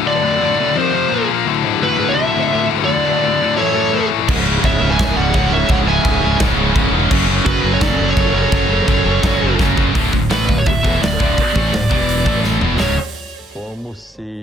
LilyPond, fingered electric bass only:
\new Staff \with { instrumentName = "Fingered electric bass" } { \clef bass \time 4/4 \key d \lydian \tempo 4 = 170 r1 | r1 | r1 | cis,,4 cis,,8 cis,,8 cis,,8 cis,,8 cis,,4 |
cis,,4 cis,,8 cis,,8 cis,,8 cis,,8 cis,,8 e,,8 | fis,,4 fis,,8 fis,,8 fis,,8 fis,,8 fis,,4 | fis,,4 fis,,8 fis,,8 fis,,8 fis,,8 fis,,8 fis,,8 | d,,8 d,,8 a,,8 d,,8 d,,8 e,,8 d,,8 d,,8 |
r8 a,,8 d,,8 e,,4 a,,4 e,,8 | cis,,8 r2. r8 | }